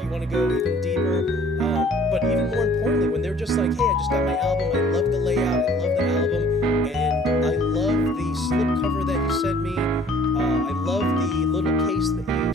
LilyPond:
<<
  \new Staff \with { instrumentName = "Vibraphone" } { \time 4/4 \key gis \minor \tempo 4 = 191 r4 fis'8 gis'8 b'4 gis'8 fis'8 | g'4 r8 g''8 dis''4 cis''8 g'8 | gis'2 r2 | b''8 gis''8 cis''8 fis''8 cis''8 b'8 gis'4~ |
gis'4 r8 dis''8 b'8 cis''8 b'8 gis'8~ | gis'4. r8 fis''8 dis''8 b'8 gis'8 | dis'8 dis'4 cis'4 b8 b8 dis'8 | cis'4. e'4 r4. |
dis'8 dis'4 cis'4 b8 cis'8 dis'8 | dis'4. dis'4 r4. | }
  \new Staff \with { instrumentName = "Clean electric guitar" } { \time 4/4 \key gis \minor r4 <b dis' fis'>8 r4. <b dis' fis'>8 r8 | r4 <ais dis' g'>8 r4. <ais dis' g'>8 r8 | r4 <b dis' gis'>8 r4. <b dis' gis'>8 r8 | r4 <cis' e' gis'>8 r4. <cis' e' ais'>8 r8 |
r4 <b dis' fis'>8 r4. <b dis' gis'>8 r8 | r4 <b dis' gis'>8 r4. <b dis' gis'>8 r8 | r4 <b dis' gis'>8 r4. <b dis' fis'>8 r8 | r4 <cis' e' gis'>8 r4. <cis' e' gis'>8 r8 |
r4 <b dis' fis'>8 r4. <b dis' fis'>8 r8 | r4 <ais dis' g'>8 r4. <ais dis' g'>8 r8 | }
  \new Staff \with { instrumentName = "Fingered electric bass" } { \clef bass \time 4/4 \key gis \minor b,,2 fis,4 fis,4 | dis,2 ais,,4 ais,,4 | gis,,2 dis,4 dis,4 | cis,2 gis,,4 fis,4 |
b,,2 fis,4 fis,4 | gis,,2 dis,4 dis,4 | gis,,2 dis,4 dis,4 | cis,2 gis,,4 gis,,4 |
b,,2 fis,4 fis,4 | dis,2 ais,,4 cis,8 ais,,8 | }
>>